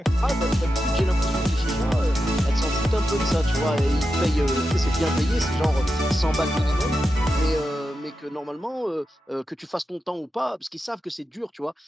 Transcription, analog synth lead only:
\new Staff \with { instrumentName = "Analog synth lead" } { \time 4/4 \key a \major \tempo 4 = 129 e'''16 r8 e'''16 r8 e'''8. e'''16 r16 e'''8 fis'''16 r8 | e'''16 r8 e'''16 r8 e'''8. e'''16 r16 e'''8 fis'''16 r8 | e'''16 r8 e'''16 r8 e'''8. e'''16 r16 e'''8 fis'''16 r8 | d'''16 r8 d'''16 r8 d'''8. d'''16 r16 e'''8 b''16 e'''8 |
r1 | }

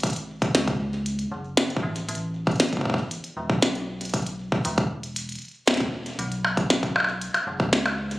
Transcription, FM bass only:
\new Staff \with { instrumentName = "FM bass" } { \clef bass \time 4/4 \key a \major \tempo 4 = 117 gis,,4 cis,4. fis,,4 a,,16 r16 | a,,2~ a,,16 r16 e,,16 b,,4~ b,,16~ | b,,4 e,,4. r8 e,,4 | b,,2~ b,,16 r16 fis,,16 cis,4~ cis,16 | }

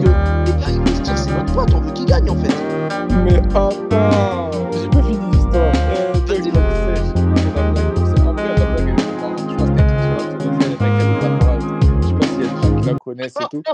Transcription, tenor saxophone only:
\new Staff \with { instrumentName = "Tenor saxophone" } { \clef bass \time 4/4 \key f \minor \tempo 4 = 74 g8 r8. g16 g16 r4 r16 ees8 g16 g16 | r8. bes8 r4. f8. r8 | aes8 r8. aes16 aes16 r8 aes8 r4 r16 | aes8 r8. bes8. r2 | }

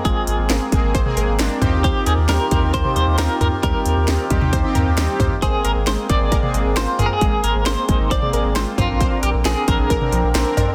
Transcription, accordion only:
\new Staff \with { instrumentName = "Accordion" } { \time 4/4 \key ees \major \tempo 4 = 134 << { <aes bes c'>2.~ <aes bes c'>8 <ees f' g'>8~ | <ees f' g'>1~ | <ees f' g'>1 | aes1~ |
aes2.~ aes8 d8~ | d1 | } \\ { r2. r8 bes8~ | bes1~ | bes1~ | bes1~ |
bes1~ | bes1 | } >> }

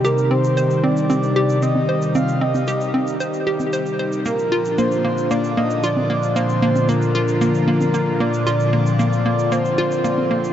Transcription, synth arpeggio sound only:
\new Staff \with { instrumentName = "Synth arpeggio sound" } { \time 4/4 \key bes \mixolydian \tempo 4 = 114 g'8 c'8 c''8 c'8 c'8 g'8 c'8 c''8 | c'8 c'8 g'8 c'8 c''8 g'8 c''8 c''8 | bes8 f'8 bes8 bes8 bes8 bes8 f'8 bes8 | bes8 bes8 bes8 f'8 bes8 bes8 bes8 bes8 |
f'8 bes8 bes8 bes8 bes8 f'8 bes8 bes8 | }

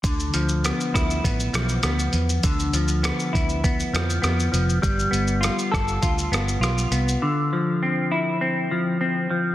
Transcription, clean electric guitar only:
\new Staff \with { instrumentName = "Clean electric guitar" } { \time 4/4 \key d \dorian \tempo 4 = 100 d8 f8 b8 e'8 b8 f8 b4 | d8 f8 b8 e'8 b8 f8 b8 f8 | g8 b8 f'8 a'8 f'8 b8 f'8 b8 | d8 f8 c'8 e'8 c'8 f8 c'8 f8 | }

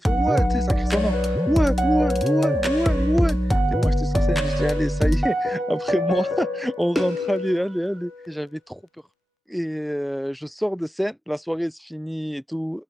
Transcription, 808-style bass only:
\new Staff \with { instrumentName = "808-style bass" } { \clef bass \time 4/4 \key b \minor \tempo 4 = 139 b,,8 d16 b,,8. b,,4. fis16 b,,16 b,,8~ | b,,4 d8. b,,8. b,,8. b,,8. | g,,8 b,16 g,,8. g,,2 g,,8 | r1 |
r1 | r1 | }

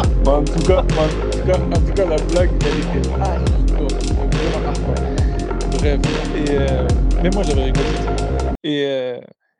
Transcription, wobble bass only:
\new Staff \with { instrumentName = "Wobble bass" } { \clef bass \time 4/4 \key f \minor \tempo 4 = 140 f,,16 f,,2 aes,,4 c,8 f,,16~ | f,,4.~ f,,16 f,,8 f,,8 c,4~ c,16 | f,,16 f,,2 aes,,4 c,8 f,,16~ | f,,4.~ f,,16 ees,,4. c,8. |
f,,16 f,,2 aes,,4 c,8 f,,16 | }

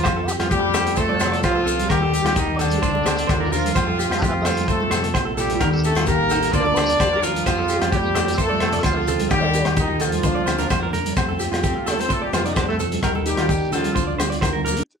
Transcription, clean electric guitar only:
\new Staff \with { instrumentName = "Clean electric guitar" } { \time 4/4 \key f \mixolydian \tempo 4 = 129 c''16 a'16 g'16 f'16 g'8 a'8 c''16 d''16 c''16 d''16 c''16 a'16 a'8 | bes'16 a'16 g'16 f'16 g'8 a'8 c''16 d''16 c''16 d''16 c''16 bes'16 bes'8 | c''16 a'16 g'16 f'16 g'8 a'8 c''16 r16 c''16 r16 c''16 a'16 a'8 | bes'16 a'16 g'16 f'16 g'8 a'8 c''16 d''16 c''16 d''16 c''16 bes'16 bes'8 |
c''16 a'16 g'16 f'16 g'8 a'8 c''16 d''16 c''16 d''16 c''16 a'16 a'8 | g'16 a'16 g'16 r16 g'8 a'8 c''16 d''16 c''16 bes'16 c''16 bes'16 bes'8 | c''16 a'16 g'16 f'16 g'8 a'8 c''16 d''16 c''16 d''16 c''16 a'16 a'8 | bes'16 a'16 g'16 f'16 g'8 a'8 c''16 d''16 c''16 d''16 c''16 bes'16 bes'8 | }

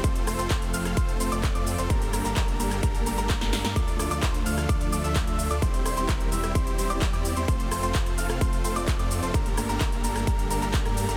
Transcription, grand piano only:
\new Staff \with { instrumentName = "Grand piano" } { \time 4/4 \key f \major \tempo 4 = 129 c'''8 c'''16 c'''16 c'''8 f'''8 c'''8 c'''16 d'''8 d'''8 c'''16 | bes''8 bes''16 bes''16 r8 bes''8 bes''8 bes''16 bes''8 bes''8 bes''16 | d'''8 d'''16 d'''16 c'''8 f'''8 d'''8 d'''16 e'''8 e'''8 d'''16 | c'''8 c'''16 c'''16 bes''8 e'''8 c'''8 c'''16 d'''8 d'''8 c'''16 |
c'''8 c'''16 c'''16 c'''8 f'''8 c'''8 c'''16 d'''8 d'''8 c'''16 | bes''8 bes''16 bes''16 bes''8 bes''8 bes''8 bes''16 bes''8 bes''8 bes''16 | }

